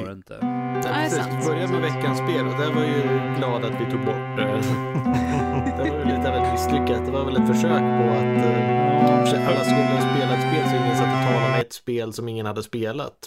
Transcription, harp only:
0.41 1.47 B3 medium
0.75 1.73 G4 soft
1.41 2.06 C4 medium
1.73 3.06 G4 soft
2.07 2.79 C4 medium
2.73 3.79 B3 medium
3.07 4.05 G4 soft
3.73 4.39 C4 medium
4.06 5.38 G4 soft
4.39 5.11 C4 medium
5.05 6.05 B3 medium
5.39 6.44 G4 soft
6.05 6.70 B3 medium
6.38 7.69 F#4 medium
6.71 8.35 B3 medium
7.37 10.69 A3 medium
7.70 8.68 F#4 medium
8.35 9.00 B3 medium
8.68 10.06 F#4 medium
9.01 9.66 B3 medium
9.67 10.71 B3 medium
10.00 10.98 G4 medium
10.65 11.31 C4 medium
10.98 11.61 G4 medium
11.31 11.61 C4 medium

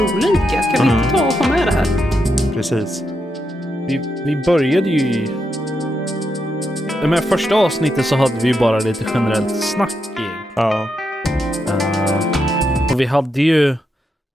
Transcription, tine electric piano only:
0.74 1.12 G#3 medium
0.74 1.13 F4 medium
0.74 1.13 G4 medium
0.74 1.14 D#5 medium
1.15 1.66 G#3 loud
1.15 1.67 F4 medium
1.15 1.68 G4 medium
1.15 1.68 F5 loud
1.68 2.49 G#3 medium
1.68 2.51 F4 medium
1.68 2.51 G4 medium
1.74 2.52 D#5 loud
2.50 4.66 C4 medium
2.50 4.67 E4 medium
2.54 4.68 F4 medium
2.54 4.69 D5 medium
4.69 6.85 A#3 medium
4.69 6.86 D4 medium
4.69 6.87 D#4 medium
4.74 6.88 C5 medium
6.86 9.03 A3 medium
6.86 9.05 G4 medium
6.92 9.06 B4 medium
9.04 10.15 G#3 medium
9.04 10.16 F4 medium
9.04 10.17 G4 medium
9.10 10.18 D#5 medium
11.24 11.61 F3 loud
11.24 11.61 D4 medium
11.24 11.62 E4 medium
11.24 11.62 C5 loud
11.65 12.03 F3 loud
11.65 12.04 D4 medium
11.65 12.04 E4 medium
11.65 12.05 C5 loud
12.06 12.58 F3 loud
12.06 12.58 D4 medium
12.06 12.59 E4 medium
12.06 12.59 C5 loud
12.60 12.93 F3 medium
12.60 12.93 D4 medium
12.60 12.93 E4 medium
12.60 12.93 D5 loud

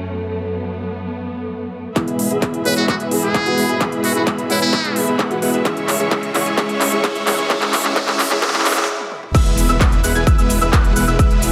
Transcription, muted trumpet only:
2.65 2.75 B4 medium
2.77 2.84 F#4 medium
2.89 2.96 F#4 medium
3.23 3.88 G#4 medium
4.04 4.11 F#4 medium
4.16 4.23 F#4 medium
4.50 4.59 E4 medium
4.62 5.08 E4 medium

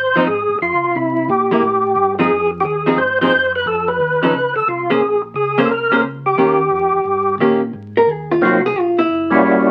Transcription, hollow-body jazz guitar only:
0.16 0.26 F3 medium
0.16 0.27 C4 medium
0.16 0.27 D#4 medium
1.51 1.62 G#3 medium
1.51 1.62 A#3 medium
1.51 1.62 E4 medium
2.19 2.30 F3 medium
2.19 2.30 C4 medium
2.19 2.30 D#4 medium
2.19 2.30 G#4 medium
2.86 2.97 F3 medium
2.86 2.97 C4 medium
2.86 2.98 D#4 medium
2.86 2.98 G#4 medium
3.21 3.32 F3 medium
3.21 3.32 C4 medium
3.21 3.32 D#4 medium
3.21 3.32 G#4 medium
4.23 4.33 F3 medium
4.23 4.33 C#4 medium
4.23 4.34 D#4 medium
4.23 4.34 A4 medium
4.90 5.01 A#3 medium
4.90 5.01 C#4 medium
4.90 5.01 G#4 medium
4.90 5.01 C5 medium
5.58 5.69 A#3 medium
5.58 5.69 C#4 medium
5.58 5.69 G#4 medium
5.58 5.69 C5 medium
5.92 6.02 A#3 medium
5.92 6.03 C#4 medium
5.92 6.03 G#4 medium
5.92 6.03 C5 medium
6.38 6.58 D#3 medium
6.38 6.58 A#3 medium
6.38 6.58 C#4 medium
6.38 6.58 G4 medium
7.40 7.60 D#3 soft
7.40 7.60 A#3 medium
7.40 7.60 C#4 medium
7.40 7.60 G4 medium
7.97 8.11 A#4 medium
8.11 8.30 G#4 medium
8.31 8.42 F4 medium
8.45 8.64 F#4 medium
8.66 8.79 G#4 medium
8.79 8.99 F4 medium
8.99 9.40 E4 medium

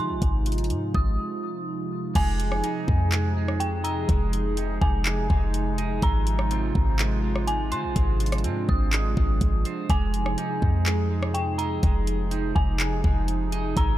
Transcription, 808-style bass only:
0.00 0.11 D#3 loud
0.10 0.21 G#1 loud
0.22 0.72 G#1 loud
0.70 0.93 G#2 loud
0.95 1.18 G#1 loud
2.15 2.62 F1 loud
2.88 4.05 F2 loud
4.09 4.79 F1 loud
4.82 5.28 F1 loud
5.30 6.00 F1 loud
6.02 6.72 G#1 loud
6.75 7.73 G#1 loud
7.72 7.85 D#3 loud
7.84 7.95 G#1 loud
7.96 8.46 G#1 loud
8.44 8.67 G#2 loud
8.69 9.15 G#1 loud
9.17 9.40 G#1 loud
9.41 9.64 G#1 loud
9.90 10.36 F1 loud
10.62 11.79 F2 loud
11.83 12.53 F1 loud
12.56 13.02 F1 loud
13.04 13.74 F1 loud
13.77 13.98 G#1 loud

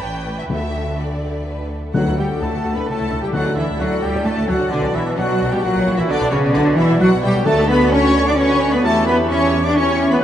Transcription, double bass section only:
0.01 0.49 A1 medium
0.50 1.72 D2 medium
1.94 1.99 D2 medium
2.07 2.11 D2 medium
2.17 2.22 D2 medium
2.29 2.34 D2 medium
2.41 2.46 D2 medium
2.53 2.57 D2 medium
2.64 2.69 D2 medium
2.76 2.81 D2 medium
2.88 2.93 C#2 medium
2.99 3.04 C#2 medium
3.11 3.15 C#2 medium
3.22 3.27 C#2 medium
3.34 3.38 D2 medium
3.45 3.49 D2 medium
3.55 3.60 D2 medium
3.68 3.73 D2 medium
3.79 3.84 D2 medium
3.91 3.96 D2 medium
4.02 4.07 D2 medium
4.14 4.19 D2 medium
4.25 4.30 D2 medium
4.37 4.42 D2 medium
4.49 4.53 D2 medium
4.60 4.65 D2 medium
4.72 4.77 B1 loud
4.83 4.88 B1 medium
4.94 4.99 B1 medium
5.05 5.10 B1 medium
5.17 5.22 B1 medium
5.29 5.33 B1 medium
5.41 5.45 B1 medium
5.53 5.57 B1 medium
5.63 5.68 A#1 medium
5.75 5.80 A#1 loud
5.86 5.91 A#1 medium
5.98 6.02 A#1 medium
6.10 6.14 B1 loud
6.21 6.25 B1 medium
6.32 6.37 B1 medium
6.43 6.48 B1 loud
6.56 6.60 B1 medium
6.67 6.71 B1 medium
6.78 6.83 B1 loud
6.90 6.94 B1 medium
7.02 7.06 B1 medium
7.13 7.17 B1 loud
7.24 7.29 B1 medium
7.36 7.40 B1 medium
7.48 8.81 D2 medium
8.84 10.21 E2 medium

